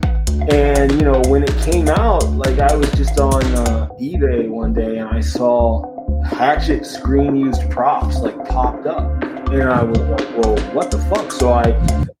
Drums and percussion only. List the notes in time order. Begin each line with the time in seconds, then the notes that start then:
0.03 kick, cowbell, low woodblock
0.27 closed hi-hat
0.41 low woodblock
0.51 kick, snare, cabasa
0.66 low woodblock
0.76 closed hi-hat, cowbell, cabasa
0.90 snare
1.00 kick, low woodblock
1.14 cowbell
1.24 closed hi-hat, cabasa, low woodblock
1.48 kick, snare
1.62 cabasa, low woodblock
1.72 closed hi-hat, cabasa
1.87 cabasa, low woodblock
1.96 kick, cowbell
2.21 closed hi-hat, cabasa, low woodblock
2.45 kick, snare, cabasa, low woodblock
2.59 kick
2.69 closed hi-hat, cowbell, cabasa
2.83 snare, cabasa, low woodblock
2.93 kick
3.08 cabasa, low woodblock
3.17 closed hi-hat
3.32 kick, cabasa
3.42 kick, snare, low woodblock
3.56 cabasa
3.66 closed hi-hat, cowbell, low woodblock
3.90 cowbell, low woodblock
4.14 closed hi-hat, low woodblock
4.38 snare, cabasa
4.53 low woodblock
4.63 closed hi-hat, cowbell, cabasa
4.77 snare, low woodblock
5.11 closed hi-hat, cabasa, high woodblock, low woodblock
5.35 snare, low woodblock
5.49 cabasa
5.59 closed hi-hat, cabasa, high woodblock
5.74 cabasa, low woodblock
5.84 cowbell
5.98 low woodblock
6.08 closed hi-hat, cabasa
6.32 snare, cabasa, low woodblock
6.56 closed hi-hat, cowbell, cabasa, high woodblock, low woodblock
6.70 snare, cabasa
6.95 cabasa, low woodblock
7.04 closed hi-hat
7.19 low woodblock
7.29 snare
7.43 cabasa, high woodblock
7.53 closed hi-hat, cowbell, low woodblock
7.77 cowbell, low woodblock
8.01 closed hi-hat
8.16 low woodblock
8.25 snare, cabasa
8.40 low woodblock
8.50 closed hi-hat, cowbell, cabasa
8.64 snare
8.74 low woodblock
8.98 closed hi-hat, cabasa, high woodblock, low woodblock
9.22 snare
9.37 cabasa, low woodblock
9.46 closed hi-hat, cabasa, high woodblock
9.61 cabasa, low woodblock
9.71 cowbell
9.95 closed hi-hat, cabasa, low woodblock
10.19 snare, cabasa, low woodblock
10.43 closed hi-hat, cowbell, cabasa, high woodblock
10.58 snare, cabasa, low woodblock
10.82 cabasa, low woodblock
10.92 closed hi-hat
11.16 snare, low woodblock
11.30 cabasa, high woodblock
11.40 closed hi-hat, cowbell, low woodblock
11.64 kick, cowbell
11.88 closed hi-hat, low woodblock